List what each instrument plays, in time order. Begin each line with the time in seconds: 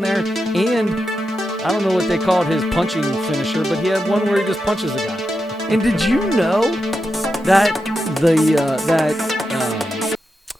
Already playing: ambient pad A3 A4 E5 E6
0.05 supersaw synth G4
0.15 supersaw synth A3
0.25 supersaw synth A3
0.36 supersaw synth E4, ambient pad D5
0.41 ambient pad D5
0.46 supersaw synth A3
0.56 supersaw synth A3
0.66 supersaw synth E4
0.77 supersaw synth A3
0.87 supersaw synth A3
0.97 supersaw synth A3
1.08 supersaw synth A4
1.18 supersaw synth A3
1.28 supersaw synth A3
1.38 supersaw synth G4
1.49 supersaw synth A3
1.59 supersaw synth A3
1.69 supersaw synth E4
1.80 supersaw synth A3
1.90 supersaw synth A3
2.00 supersaw synth E4
2.10 supersaw synth A3
2.21 supersaw synth A3
2.31 supersaw synth E4
2.41 supersaw synth A3
2.51 supersaw synth A3
2.62 supersaw synth A3
2.72 synth arpeggio sound C4, supersaw synth A4
2.82 supersaw synth A3, synth arpeggio sound C4
2.92 supersaw synth A3
3.03 supersaw synth G4
3.13 supersaw synth A3
3.23 supersaw synth A3
3.34 supersaw synth E4
3.44 supersaw synth A3
3.54 supersaw synth A3, synth arpeggio sound D4
3.64 supersaw synth G4
3.75 supersaw synth A3
3.85 supersaw synth A3
3.95 supersaw synth A4
4.05 supersaw synth A3
4.16 supersaw synth A3
4.26 supersaw synth A3
4.36 supersaw synth C5
4.47 supersaw synth A3
4.57 supersaw synth A3
4.67 supersaw synth A4
4.77 supersaw synth A3
4.88 supersaw synth A3
4.98 supersaw synth A4
5.08 supersaw synth A3
5.18 supersaw synth A3
5.29 supersaw synth E4
5.39 supersaw synth A3
5.49 supersaw synth A3
5.60 supersaw synth E4
5.70 supersaw synth A3
5.80 supersaw synth A3
5.90 supersaw synth A3
6.01 synth arpeggio sound C4, supersaw synth G4
6.11 supersaw synth A3, synth arpeggio sound C4
6.21 supersaw synth A3
6.32 supersaw synth A4
6.42 supersaw synth A3
6.52 supersaw synth A3
6.62 supersaw synth A4
6.73 supersaw synth A3
6.83 supersaw synth A3
6.93 ambient pad A3 A4, synth arpeggio sound A3, supersaw synth E4, kick, closed hi-hat, riser
7.03 analog synth bass A1, supersaw synth A3, closed hi-hat
7.14 analog synth bass A1, supersaw synth A3, open hi-hat
7.24 analog synth bass A1, synth arpeggio sound C4, supersaw synth E4, closed hi-hat
7.34 supersaw synth A3, synth arpeggio sound C4, kick, closed hi-hat
7.42 analog synth bass A1, supersaw synth A3, ambient pad E6, open hi-hat
7.55 analog synth bass A1, supersaw synth A3, synth arpeggio sound A3, open hi-hat
7.61 ambient pad E5
7.65 analog synth bass A1, supersaw synth A4, synth arpeggio sound A4, closed hi-hat
7.75 supersaw synth A3, synth arpeggio sound A3, kick, closed hi-hat
7.86 analog synth bass A1, supersaw synth A3, synth arpeggio sound A3, closed hi-hat
7.96 analog synth bass A1, synth arpeggio sound A3, supersaw synth G4, open hi-hat
8.06 analog synth bass A1, supersaw synth A3, closed hi-hat
8.16 supersaw synth A3, kick, closed hi-hat
8.27 analog synth bass A1, supersaw synth E4, closed hi-hat
8.37 analog synth bass A1, synth arpeggio sound A3, supersaw synth A3, open hi-hat
8.47 analog synth bass A1, supersaw synth A3, closed hi-hat
8.57 synth arpeggio sound A3, supersaw synth E4, kick, closed hi-hat
8.68 analog synth bass A1, supersaw synth A3, closed hi-hat
8.78 analog synth bass A1, supersaw synth A3, open hi-hat
8.88 analog synth bass A1, synth arpeggio sound C4, supersaw synth E4, closed hi-hat
8.99 supersaw synth A3, synth arpeggio sound C4, kick, closed hi-hat
9.09 analog synth bass C2, supersaw synth A3, open hi-hat
9.19 analog synth bass C2, synth arpeggio sound A3, supersaw synth A3, open hi-hat
9.29 analog synth bass C2, synth arpeggio sound C4 A4, supersaw synth A4, closed hi-hat
9.40 synth arpeggio sound A3 C4, supersaw synth A3, kick, closed hi-hat
9.50 analog synth bass A1, supersaw synth A3, synth arpeggio sound A3, open hi-hat
9.60 analog synth bass A1, synth arpeggio sound A3, supersaw synth G4, open hi-hat
9.71 analog synth bass A1, supersaw synth A3, closed hi-hat
9.81 supersaw synth A3, kick, closed hi-hat
9.91 analog synth bass C2, supersaw synth E4, closed hi-hat
10.01 analog synth bass C2, supersaw synth A3, synth arpeggio sound A3, open hi-hat
10.12 analog synth bass C2, supersaw synth A3, synth arpeggio sound D4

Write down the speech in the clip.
there, and I don't know what they called his punching finisher, but he had one where he just punches a guy. And did you know that the uh, that um,